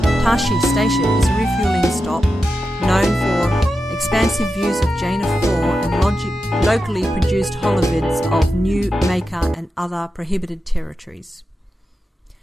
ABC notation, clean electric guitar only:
X:1
M:4/4
L:1/16
Q:"Swing" 1/4=100
K:Emix
V:1 name="Clean electric guitar"
[E,,B,,]4 [E,,C,]2 [E,,C,]2 [B,,F,]4 [B,,G,]2 [B,,G,]2 | z2 [E,B,DG] z2 [E,B,DG] z [E,B,DG] z3 [E,B,DG] z4 | z2 [E,B,DG] z2 [E,B,DG] z [E,B,DG] z3 [E,B,DG] z4 | z2 [E,B,DG] z2 [E,B,DG] z [E,B,DG] z3 [E,B,DG] z4 |]